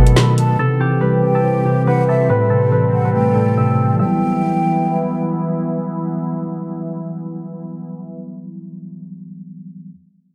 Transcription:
0.00 0.56 B2 loud
0.00 0.61 B2 medium
0.00 0.15 D#3 medium
0.00 0.57 D#3 medium
0.00 0.38 F#3 medium
0.00 0.59 A3 medium
0.00 0.57 B3 medium
0.00 0.59 B3 medium
0.00 0.61 G4 medium
0.00 0.57 A4 medium
0.00 0.59 A4 medium
0.00 1.00 B4 medium
0.00 0.13 F#5 medium
0.00 downlifter medium
0.07 closed hi-hat medium
0.16 0.59 D#3 medium
0.16 0.37 B5 medium
0.16 snare loud
0.38 0.58 A5 medium
0.38 closed hi-hat medium
0.59 1.64 C3 loud
0.59 2.28 E3 medium
0.59 3.96 C4 medium
0.59 2.28 G4 medium
0.59 1.34 A4 loud
0.80 1.85 E3 medium
0.80 1.65 G4 loud
1.01 2.08 G3 medium
1.01 1.87 B4 medium
1.23 2.29 C4 medium
1.23 1.83 G5 medium
1.35 2.08 A4 medium
1.44 2.29 C5 medium
1.65 2.29 C3 medium
1.65 4.01 G4 medium
1.87 2.29 E3 medium
1.87 2.29 B4 medium
1.87 2.07 F#5 medium
2.08 2.50 A4 medium
2.08 2.28 E5 medium
2.29 3.34 A2 loud
2.29 3.98 G3 medium
2.29 3.98 A4 medium
2.29 2.72 B4 loud
2.50 3.56 C3 medium
2.50 3.35 A4 medium
2.72 3.78 E3 medium
2.72 3.04 B4 medium
2.93 3.99 G3 medium
2.93 3.13 F#5 medium
3.05 5.10 B4 medium
3.14 3.99 A3 medium
3.14 3.96 G5 medium
3.35 3.99 A2 medium
3.35 5.55 A4 medium
3.57 3.99 C3 medium
3.57 3.99 E5 medium
3.93 8.83 E3 medium
3.97 8.16 E3 medium
3.97 8.85 F#3 medium
3.97 8.16 B3 medium
3.97 8.16 E4 medium
3.97 5.72 E5 medium
3.97 5.23 G5 medium
4.01 8.87 G3 medium
4.01 8.89 B3 medium

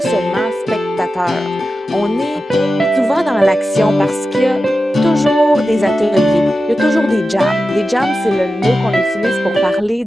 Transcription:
0.04 0.35 F3 medium
0.04 0.36 C4 medium
0.04 0.35 G4 medium
0.04 0.33 A4 medium
0.04 0.36 C5 medium
0.34 0.66 C4 soft
0.34 0.67 G4 soft
0.34 0.66 A4 soft
0.34 0.68 B4 medium
0.67 0.97 F3 medium
0.67 0.98 C4 medium
0.67 0.97 G4 medium
0.67 2.17 A4 medium
0.67 0.96 A4 medium
0.97 1.27 C4 soft
0.97 1.27 G4 soft
0.97 1.27 A4 medium
1.27 1.58 F3 medium
1.27 1.59 C4 medium
1.27 1.59 G4 medium
1.27 1.58 A4 medium
1.59 1.87 C4 soft
1.59 1.89 G4 medium
1.59 1.90 A4 medium
1.88 2.19 F3 medium
1.88 2.20 C4 medium
1.88 2.20 G4 medium
1.88 2.18 A4 medium
2.19 2.52 C4 soft
2.19 2.52 G4 soft
2.19 2.50 A4 medium
2.50 2.82 G2 medium
2.50 2.82 D3 medium
2.50 2.83 G3 medium
2.50 2.82 D4 medium
2.50 2.82 G4 medium
2.50 2.82 B4 medium
2.50 2.81 B4 medium
2.80 3.13 G4 soft
2.80 3.12 B4 soft
2.80 3.44 E5 medium
2.85 3.12 G3 soft
2.85 3.14 D4 soft
3.13 3.43 G3 soft
3.13 3.44 D4 medium
3.13 3.44 G4 medium
3.13 3.43 B4 medium
3.42 3.74 B4 medium
3.42 4.05 D5 medium
3.46 3.75 G3 soft
3.46 3.75 D4 soft
3.46 3.75 G4 soft
3.75 4.05 G2 medium
3.75 4.05 D3 medium
3.75 4.05 G3 medium
3.75 4.05 D4 medium
3.75 4.04 G4 medium
3.75 4.03 B4 medium
4.03 4.35 G4 soft
4.03 4.33 B4 medium
4.03 4.35 B4 medium
4.07 4.33 G3 soft
4.07 4.34 D4 soft
4.34 4.65 G3 medium
4.34 4.65 D4 medium
4.34 4.65 G4 medium
4.34 4.64 B4 medium
4.34 4.67 B4 medium
4.64 4.95 G3 soft
4.64 4.95 D4 soft
4.64 4.95 G4 soft
4.64 5.26 C5 medium
4.94 5.26 D3 medium
4.94 5.26 A3 medium
4.94 5.26 D4 medium
4.94 5.26 F#4 medium
4.94 5.25 A4 medium
5.26 5.55 D4 soft
5.26 5.57 F#4 soft
5.26 5.57 A4 medium
5.26 5.89 D5 loud
5.55 5.87 A3 medium
5.55 5.87 D4 medium
5.55 5.88 F#4 medium
5.55 5.85 A4 medium
5.86 6.16 D4 soft
5.86 6.16 F#4 soft
5.86 6.17 A4 medium
5.86 6.16 E5 medium
6.16 6.48 D3 medium
6.16 6.48 A3 medium
6.16 6.49 D4 loud
6.16 6.47 F#4 medium
6.16 6.45 A4 medium
6.16 6.81 D5 medium
6.46 6.78 D4 soft
6.46 6.79 F#4 soft
6.46 6.78 A4 medium
6.78 7.09 A3 medium
6.78 7.10 D4 medium
6.78 7.10 F#4 medium
6.78 7.08 A4 medium
6.78 7.43 C5 loud
7.09 7.39 C4 soft
7.09 7.40 E4 soft
7.09 7.40 G4 medium
7.39 7.71 C3 medium
7.39 7.71 G3 medium
7.39 7.71 C4 medium
7.39 7.69 E4 medium
7.39 7.67 G4 medium
7.39 8.04 E5 loud
7.68 8.00 C4 soft
7.68 8.01 E4 medium
7.68 8.01 G4 medium
8.00 8.32 G3 medium
8.00 8.32 C4 medium
8.00 8.31 E4 medium
8.00 8.30 G4 medium
8.00 8.48 G5 loud
8.31 8.63 C4 soft
8.31 8.63 E4 soft
8.31 8.63 G4 medium
8.48 8.62 F#5 loud
8.62 8.94 C3 medium
8.62 8.94 G3 medium
8.62 8.94 C4 medium
8.62 8.94 E4 medium
8.62 8.92 G4 medium
8.62 8.95 F#5 medium
8.93 9.23 C4 soft
8.93 9.24 E4 soft
8.93 9.24 G4 medium
8.93 9.25 E5 loud
9.23 9.55 G3 medium
9.23 9.55 C4 medium
9.23 9.56 E4 medium
9.23 9.53 G4 medium
9.23 9.56 C5 loud
9.54 9.81 C4 soft
9.54 9.81 E4 medium
9.54 9.81 G4 medium
9.54 9.81 D5 loud

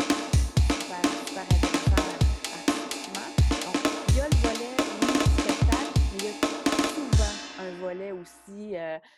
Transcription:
0.10 snare loud
0.10 ride medium
0.33 kick loud
0.33 open hi-hat medium
0.57 kick loud
0.57 ride medium
0.70 snare medium
0.81 ride medium
1.04 snare loud
1.04 ride medium
1.27 ride medium
1.51 kick loud
1.51 ride medium
1.63 snare medium
1.74 snare medium
1.74 ride medium
1.87 kick loud
1.97 snare loud
1.97 ride medium
2.10 ride soft
2.21 kick loud
2.21 ride medium
2.44 ride medium
2.68 snare loud
2.68 ride medium
2.91 ride medium
3.04 ride soft
3.15 ride medium
3.38 kick loud
3.38 ride medium
3.51 snare soft
3.62 ride medium
3.74 snare soft
3.85 snare loud
3.85 ride medium
4.08 kick loud
4.08 open hi-hat medium
4.32 kick loud
4.32 ride medium
4.44 snare medium
4.55 ride medium
4.79 snare loud
4.79 ride medium
5.02 snare medium
5.02 ride medium
5.09 snare medium
5.09 ride medium
5.15 snare medium
5.15 ride medium
5.20 snare medium
5.20 ride medium
5.26 kick loud
5.26 ride medium
5.38 snare medium
5.49 snare medium
5.49 ride medium
5.62 kick loud
5.72 snare loud
5.72 ride medium
5.85 ride soft
5.96 kick loud
5.96 ride medium
6.19 ride medium
6.43 snare loud
6.43 ride medium
6.66 snare medium
6.66 ride medium
6.72 snare medium
6.72 ride medium
6.79 snare medium
6.79 ride medium
6.84 snare medium
6.84 ride medium
6.89 ride medium
7.13 kick loud
7.13 crash medium

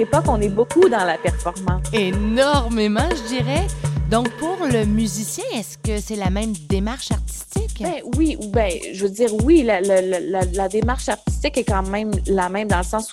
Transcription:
0.13 darbuka ka medium
0.13 darbuka dum medium
0.13 shaker medium
0.25 kick loud
0.25 shaker medium
0.42 shaker soft
0.71 darbuka ka medium
0.71 darbuka tek medium
0.71 shaker medium
0.82 cross-stick loud
0.82 darbuka tek medium
0.82 shaker soft
0.99 shaker soft
1.27 kick medium
1.27 darbuka ka soft
1.27 shaker medium
1.40 shaker medium
1.56 shaker soft
1.68 kick medium
1.68 darbuka dum medium
1.85 darbuka ka soft
1.85 shaker medium
1.97 cross-stick medium
1.97 shaker soft
2.13 kick medium
2.13 darbuka tek medium
2.13 shaker soft
2.42 shaker medium
2.54 kick loud
2.54 shaker medium
2.71 shaker soft
2.98 kick medium
2.98 darbuka ka medium
2.98 darbuka tek medium
2.98 shaker medium
3.11 cross-stick loud
3.11 darbuka tek medium
3.11 shaker soft
3.28 shaker soft
3.39 darbuka dum medium
3.55 kick medium
3.55 darbuka ka soft
3.55 shaker medium
3.69 shaker medium
3.84 darbuka ka medium
3.84 darbuka dum medium
3.84 shaker soft
3.97 kick medium
4.13 darbuka tek soft
4.13 shaker medium
4.25 cross-stick loud
4.25 shaker soft
4.42 shaker soft
4.70 darbuka ka medium
4.70 darbuka dum medium
4.70 shaker medium
4.82 kick loud
4.82 shaker soft
4.99 shaker soft
5.28 shaker medium
5.40 shaker soft
5.57 shaker soft
5.84 kick medium
5.84 shaker medium
5.97 shaker soft
6.14 shaker soft
6.25 kick medium
6.42 shaker medium
6.54 shaker soft
6.70 kick medium
6.70 shaker soft
6.99 shaker medium
7.11 kick loud
7.11 shaker medium
7.28 shaker soft
7.56 kick medium
7.56 shaker medium
7.69 shaker soft
7.85 shaker soft
8.13 kick medium
8.13 shaker medium
8.26 shaker medium
8.42 shaker soft
8.54 kick medium
8.71 shaker medium
8.83 shaker soft
8.99 shaker soft
9.28 shaker medium
9.39 kick loud
9.39 shaker medium
9.56 shaker soft
9.85 shaker medium
9.97 shaker medium
10.13 shaker soft
10.41 kick medium
10.41 shaker medium
10.54 shaker medium
10.71 shaker soft
10.82 kick loud
10.99 shaker medium
11.11 shaker medium
11.27 kick loud
11.27 shaker soft
11.56 shaker medium
11.68 kick loud
11.68 shaker medium
11.85 shaker soft
12.13 kick medium
12.13 shaker medium
12.25 shaker soft
12.42 shaker soft
12.70 kick medium
12.70 shaker medium
12.82 shaker medium
12.99 shaker soft

